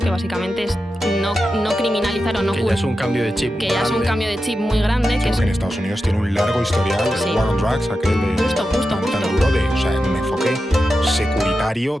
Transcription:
0.01 A#2 A#3, darbuka dum
0.34 F4 A#4 D5, darbuka tek
0.52 darbuka tek
0.67 F2 F3, darbuka tek
0.85 darbuka tek
1.00 D4 A#4 D5 F#5, darbuka tek
1.34 D#2 D#3 A#4 D#5, darbuka dum
1.52 darbuka tek
1.68 D#4 G4 A#4 D5, darbuka tek
2.02 D#2 A#3 G4 A#4, darbuka tek
2.19 darbuka dum
2.36 F#2 D#4 G4 A#4, darbuka tek
2.52 darbuka tek
2.69 G2 G3, darbuka dum
3.02 D4 G4 A#4, darbuka tek
3.20 darbuka tek
3.36 D#2 D3, darbuka tek
3.53 darbuka tek
3.69 D4 G4 A#4 D5
4.03 D2 D3, darbuka dum
4.37 D4 F#4 A4, darbuka tek
4.54 darbuka tek
4.70 A1 A3, darbuka tek
4.87 darbuka tek
5.03 D4 F#4 A4 D5 F#5, darbuka tek
5.37 A#1 A#3, darbuka dum
5.71 G#4 A#4 D5, darbuka tek
5.88 darbuka tek
6.04 F2 F3, darbuka tek
6.20 darbuka tek
6.37 G#4 A#4 C5 D#5 F5, darbuka tek
6.70 D#2 D#3 A#4 D5, darbuka dum
6.87 A4 C5, darbuka tek
6.91 G4 A#4
6.98 A4 C5
7.03 D#4 G4 A#4 D5, darbuka tek
7.11 A4 C5
7.20 A#4 D5, darbuka tek
7.37 A#1 A#3, darbuka tek
7.70 D#4 G4 A#4, darbuka tek
8.04 D2 D3 F#4 A4, darbuka dum
8.37 D4 F#4 A4 C5, darbuka tek
8.54 A#4 D5, darbuka tek
8.70 D2 A3 A4 D5, darbuka tek
8.88 darbuka tek
9.02 D4 F#4 A4, darbuka tek
9.07 C5
9.23 G4 A#4
9.37 C2 C3 G4 C5, darbuka dum
9.70 C4 D#4 G4, darbuka tek
9.89 darbuka tek
10.04 A1 G3, darbuka tek
10.22 darbuka tek
10.37 C4 D#4 G4 A#4, darbuka tek
10.44 A4 C5
10.53 G4 A#4
10.71 D2 D3 A4 C5, darbuka dum
10.90 A#4 D5
11.03 A3 F#4 D5 F#5, darbuka tek
11.22 darbuka tek
11.37 A1 A3 A4 D#5, darbuka tek
11.55 darbuka tek

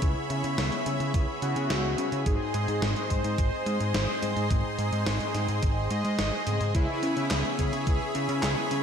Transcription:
Already playing: G#4 C#5 E5 B5
0.02 C#2 C#3 B3 C#4 E4, kick, closed hi-hat
0.30 C#3, closed hi-hat
0.44 C#3, closed hi-hat
0.58 C#2, snare, closed hi-hat
0.72 closed hi-hat
0.86 C#3, closed hi-hat
1.00 C#3, closed hi-hat
1.14 C#2, kick, closed hi-hat
1.42 C#3 B3 C#4 E4 F#4, closed hi-hat
1.56 C#3, closed hi-hat
1.70 C#2, snare, closed hi-hat
1.98 C#3, closed hi-hat
2.12 C#3, closed hi-hat
2.26 G#1 G#2 G#3 C4 D#4 G#4 C5 D#5 C6, kick, closed hi-hat
2.54 G#2, closed hi-hat
2.68 G#2, closed hi-hat
2.82 G#1, snare, closed hi-hat
2.96 closed hi-hat
3.10 G#2 C5, kick, closed hi-hat
3.24 G#2, closed hi-hat
3.38 G#1, kick, closed hi-hat
3.66 G#2 G#3 C4 D#4, closed hi-hat
3.80 G#2, closed hi-hat
3.94 G#1 C5, snare, closed hi-hat
4.22 G#2, closed hi-hat
4.36 G#2, closed hi-hat
4.50 G#1 G#2 G#3 C4 D#4, kick, closed hi-hat
4.78 G#2, closed hi-hat
4.93 G#2, closed hi-hat
5.06 G#1, snare, closed hi-hat
5.21 closed hi-hat
5.35 G#2, snare, closed hi-hat
5.49 G#2, closed hi-hat
5.63 G#1, kick, closed hi-hat
5.91 G#2 D#5, closed hi-hat
6.05 G#2, closed hi-hat
6.19 G#1, snare, closed hi-hat
6.47 G#2 C#3 G#3 C4 G#4, closed hi-hat
6.61 G#2, closed hi-hat
6.75 C#2 C#3 B3 C#4 E4 C#5 E5 B5, kick, closed hi-hat
7.03 C#3, closed hi-hat
7.17 C#3, closed hi-hat
7.31 C#2, snare, clap, closed hi-hat
7.45 closed hi-hat
7.59 C#3 G#4, kick, closed hi-hat
7.73 C#3, closed hi-hat
7.87 C#2, kick, closed hi-hat
8.15 C#3 B3 C#4 E4, closed hi-hat
8.29 C#3, closed hi-hat
8.43 C#2 G#4, snare, clap, closed hi-hat
8.71 C#3, closed hi-hat

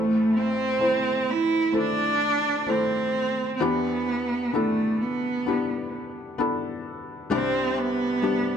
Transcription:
Already playing: A1 A2 A3 C4 E4 A4
0.37 C4
0.80 A3 C4 E4 C5
1.31 E4
1.72 A3 C4 D4 E4 A4
2.67 A3 C4 E4 A4
3.56 C4
3.60 E2 E3 B3 D4 E4 G4
4.53 A3 B3 D4 E4 A4
5.02 B3
5.46 B3 D4 E4 G4
6.38 B3 D4 E4 A4
7.30 C2 C3 G3 C4 D4 G4
7.78 B3
8.22 G3 D4 G4

